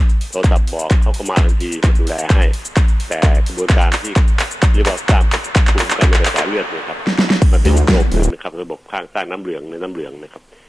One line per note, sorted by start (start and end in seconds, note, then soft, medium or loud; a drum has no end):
0.09 closed hi-hat soft
0.09 shaker soft
0.21 open hi-hat loud
0.33 closed hi-hat soft
0.33 shaker medium
0.44 kick loud
0.44 clap soft
0.44 closed hi-hat medium
0.44 shaker medium
0.56 closed hi-hat soft
0.56 shaker soft
0.67 open hi-hat medium
0.79 closed hi-hat soft
0.79 shaker medium
0.91 kick loud
0.91 clap soft
0.91 closed hi-hat medium
0.91 shaker medium
1.02 closed hi-hat soft
1.02 shaker soft
1.14 open hi-hat loud
1.26 closed hi-hat soft
1.26 shaker medium
1.37 kick loud
1.37 clap medium
1.37 closed hi-hat medium
1.37 shaker medium
1.49 closed hi-hat soft
1.49 shaker soft
1.60 open hi-hat medium
1.72 closed hi-hat soft
1.72 shaker medium
1.84 kick loud
1.84 clap medium
1.84 closed hi-hat medium
1.84 shaker medium
1.95 closed hi-hat soft
1.95 shaker soft
2.07 open hi-hat loud
2.19 closed hi-hat soft
2.19 shaker medium
2.30 kick loud
2.30 clap medium
2.30 closed hi-hat medium
2.30 shaker medium
2.42 closed hi-hat soft
2.42 shaker soft
2.53 open hi-hat medium
2.65 closed hi-hat soft
2.65 shaker medium
2.77 kick loud
2.77 clap medium
2.77 closed hi-hat medium
2.77 shaker medium
2.88 closed hi-hat soft
2.88 shaker soft
3.00 open hi-hat loud
3.12 closed hi-hat soft
3.12 shaker medium
3.23 kick loud
3.23 clap medium
3.23 closed hi-hat medium
3.23 shaker medium
3.35 closed hi-hat soft
3.35 shaker soft
3.46 open hi-hat loud
3.58 closed hi-hat soft
3.58 shaker medium
3.70 kick loud
3.70 clap medium
3.70 closed hi-hat medium
3.70 shaker medium
3.81 closed hi-hat soft
3.81 shaker soft
3.93 clap medium
3.93 open hi-hat loud
4.05 closed hi-hat soft
4.05 shaker medium
4.16 kick loud
4.16 clap medium
4.16 closed hi-hat medium
4.16 shaker medium
4.28 closed hi-hat soft
4.28 shaker soft
4.39 clap medium
4.39 open hi-hat loud
4.51 closed hi-hat soft
4.51 shaker medium
4.63 kick loud
4.63 clap medium
4.63 closed hi-hat medium
4.63 shaker medium
4.74 closed hi-hat soft
4.74 shaker soft
4.86 clap medium
4.86 open hi-hat loud
4.98 closed hi-hat soft
4.98 shaker medium
5.09 kick loud
5.09 clap medium
5.09 closed hi-hat medium
5.09 shaker medium
5.21 closed hi-hat soft
5.21 shaker soft
5.32 clap medium
5.32 open hi-hat loud
5.44 closed hi-hat soft
5.44 shaker medium
5.56 kick loud
5.56 clap medium
5.56 closed hi-hat medium
5.56 shaker medium
5.67 clap medium
5.67 closed hi-hat soft
5.67 shaker soft
5.79 clap medium
5.79 open hi-hat loud
5.91 clap medium
5.91 closed hi-hat soft
5.91 shaker medium
6.02 kick loud
6.02 clap loud
6.02 closed hi-hat medium
6.02 shaker medium
6.14 clap medium
6.14 closed hi-hat soft
6.14 shaker soft
6.25 clap loud
6.25 open hi-hat loud
6.37 clap medium
6.37 closed hi-hat soft
6.37 shaker medium
7.07 snare medium
7.19 snare medium
7.30 snare medium
7.42 kick loud
7.42 closed hi-hat medium
7.42 crash loud
7.42 shaker medium
7.54 closed hi-hat soft
7.54 shaker soft
7.65 7.83 D2 loud
7.65 open hi-hat loud
7.77 closed hi-hat soft
7.77 shaker medium
7.88 kick loud
7.88 snare loud
7.88 closed hi-hat medium
7.88 shaker medium
8.00 closed hi-hat soft
8.00 shaker soft
8.12 8.29 D1 medium
8.12 open hi-hat medium
8.23 closed hi-hat soft
8.23 shaker medium